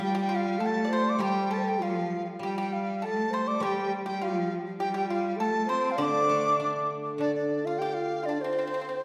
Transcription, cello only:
0.00 0.61 G3 medium
0.59 1.21 A3 medium
1.20 1.81 G3 medium
1.82 2.24 F3 medium
2.43 3.05 G3 medium
3.03 3.64 A3 medium
3.62 3.92 G3 medium
4.08 4.25 G3 medium
4.24 4.67 F3 medium
4.82 5.40 G3 medium
5.39 5.70 A3 medium
5.69 6.01 C4 medium
5.99 6.90 D4 medium

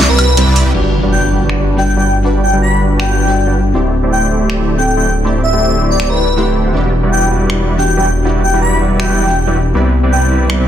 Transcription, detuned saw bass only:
0.09 0.35 C2 medium
0.37 0.45 C2 loud
0.47 0.64 C2 medium
0.65 0.73 C2 medium
0.75 3.73 G1 medium
3.75 6.73 D1 medium
6.75 9.73 E1 medium
9.75 10.68 C2 medium

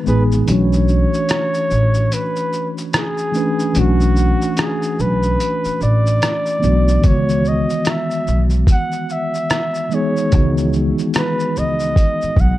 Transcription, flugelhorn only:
0.08 0.24 B4 medium
0.49 2.15 C#5 loud
2.14 2.71 B4 loud
2.97 3.80 G#4 loud
3.79 4.62 F#4 loud
4.61 5.02 G#4 loud
5.01 5.82 B4 loud
5.83 7.08 D5 loud
7.07 7.50 C#5 loud
7.48 7.91 D#5 loud
7.90 8.46 E5 loud
8.71 9.13 F#5 loud
9.12 9.96 E5 loud
9.95 10.76 C#5 medium
11.18 11.60 B4 loud
11.58 12.42 D#5 loud
12.40 12.59 F#5 loud

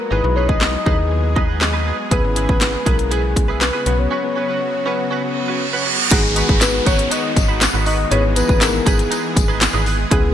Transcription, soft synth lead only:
0.00 0.13 A#4 loud
0.11 0.36 B4 loud
0.36 0.48 C#5 loud
0.49 1.45 D#5 loud
2.12 2.46 B4 loud
2.49 2.88 B4 medium
2.87 3.13 A#4 medium
3.11 3.63 G#4 loud
3.61 4.00 B4 loud
3.99 5.86 C#5 loud
6.12 6.63 G#4 medium
6.61 6.86 B4 loud
6.86 7.13 C#5 loud
7.11 7.61 D#5 loud
7.86 8.10 D#5 loud
8.11 8.23 C#5 loud
8.37 8.63 B4 loud
8.61 8.88 A#4 loud
8.87 9.87 G#4 medium
10.12 10.34 G#4 loud

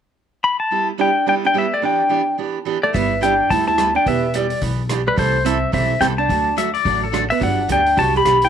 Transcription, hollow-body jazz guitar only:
0.99 1.25 D4 medium
1.28 1.33 D4 medium
1.45 1.56 D4 medium
1.56 1.73 B3 medium
1.73 1.84 A3 medium
1.84 2.35 D4 medium
2.84 2.96 A3 medium
2.96 3.23 B3 medium
3.24 3.49 D4 medium
3.52 3.67 E4 medium
3.68 3.93 E4 medium
3.95 4.05 D4 medium
4.07 4.32 B3 medium
4.37 4.62 G3 medium
5.07 5.17 G3 medium
5.18 5.44 A3 medium
5.45 5.71 C4 medium
5.73 5.99 C4 medium
6.01 6.06 C4 medium
6.18 6.55 D4 medium
7.32 7.42 B3 medium
7.41 7.67 D4 medium
7.72 7.97 D4 medium
8.00 8.16 F#4 medium
8.16 8.43 G4 medium
8.45 8.49 E4 medium

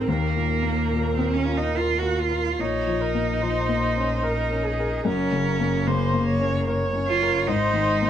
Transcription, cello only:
0.08 1.12 A#3 medium
1.14 1.35 C4 medium
1.34 1.59 C#4 medium
1.57 1.79 D#4 medium
1.77 2.00 F4 medium
1.99 2.20 F#4 medium
2.19 2.62 F4 medium
2.60 5.06 D#4 medium
5.07 5.89 C#4 medium
5.87 6.68 A#3 medium
7.08 7.48 F4 medium
7.47 8.10 D#4 medium

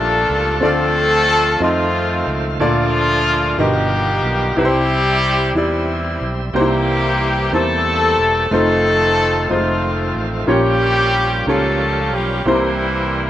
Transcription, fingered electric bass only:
0.00 0.25 A#1 medium
0.30 0.59 C#2 medium
0.63 1.57 D2 medium
1.60 2.22 F2 loud
2.27 2.57 C#2 medium
2.59 3.54 D2 loud
3.58 4.20 G1 loud
4.23 4.53 B1 medium
4.57 5.51 C2 medium
5.54 6.16 E2 medium
6.21 6.51 B1 medium
6.54 7.48 C2 medium
7.52 8.14 E2 loud
8.18 8.48 E1 medium
8.51 9.46 F1 loud
9.50 10.12 F1 loud
10.15 10.46 A1 medium
10.48 11.43 A#1 medium
11.47 12.12 C#2 loud
12.12 12.43 B1 medium
12.46 13.30 C2 medium

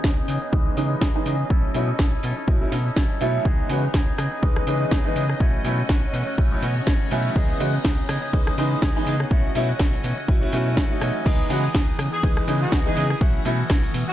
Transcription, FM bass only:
0.04 0.22 C#2 medium
0.28 0.38 C#3 medium
0.53 0.71 C#2 medium
0.77 0.95 C#3 medium
1.01 1.11 C#2 medium
1.26 1.44 C#3 medium
1.50 1.69 B1 loud
1.75 1.93 B2 loud
1.99 2.17 B1 medium
2.24 2.33 B2 loud
2.48 2.66 B1 medium
2.72 2.91 B2 loud
2.96 3.06 B1 loud
3.21 3.39 B2 medium
3.45 3.64 C#2 loud
3.70 3.88 C#3 loud
3.94 4.12 C#2 medium
4.18 4.28 C#3 loud
4.43 4.61 C#2 medium
4.67 4.86 C#3 medium
4.92 5.01 C#2 medium
5.16 5.34 C#3 medium
5.40 5.59 B1 loud
5.65 5.83 B2 loud
5.89 6.08 B1 medium
6.13 6.23 B2 loud
6.38 6.56 B1 medium
6.62 6.81 B2 loud
6.87 6.97 B1 medium
7.11 7.30 B2 medium
7.36 7.54 C#2 loud
7.60 7.79 C#3 loud
7.85 8.03 C#2 medium
8.09 8.19 C#3 loud
8.33 8.52 C#2 medium
8.58 8.76 C#3 medium
8.82 8.92 C#2 loud
9.07 9.25 C#3 medium
9.31 9.49 B1 medium
9.55 9.74 B2 loud
9.80 9.98 B1 medium
10.04 10.14 B2 loud
10.28 10.47 B1 medium
10.53 10.79 B2 loud
10.77 10.87 B1 medium
11.01 11.11 B2 loud
11.26 11.44 C#2 loud
11.50 11.68 C#3 loud
11.75 11.93 C#2 medium
11.99 12.09 C#3 loud
12.23 12.42 C#2 medium
12.48 12.66 C#3 loud
12.72 12.91 C#2 medium
12.97 13.15 C#3 loud
13.21 13.39 B1 loud
13.45 13.64 B2 loud
13.70 13.88 B1 medium
13.94 14.04 B2 loud

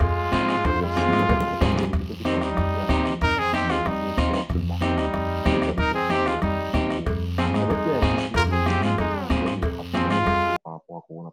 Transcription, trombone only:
0.00 0.68 G#3 medium
0.66 0.82 F4 medium
0.82 1.74 G#3 medium
2.26 2.41 D#3 medium
2.42 3.02 G3 medium
3.24 3.41 D#4 medium
3.40 3.54 C4 medium
3.55 3.72 C4 medium
3.71 3.88 G#3 medium
3.87 4.18 G3 medium
4.82 4.99 D#3 medium
4.98 5.62 G3 medium
5.79 5.93 D#4 loud
5.95 6.11 C4 medium
6.11 6.29 C4 medium
6.28 6.43 G#3 medium
6.44 6.73 G3 medium
7.39 7.46 F3 medium
7.56 8.15 G#3 medium
8.36 8.43 F4 medium
8.51 8.68 C4 medium
8.68 8.83 C4 medium
8.84 8.98 G#3 medium
9.00 9.29 G#3 medium
9.94 10.09 F3 medium
10.11 10.56 G#3 medium

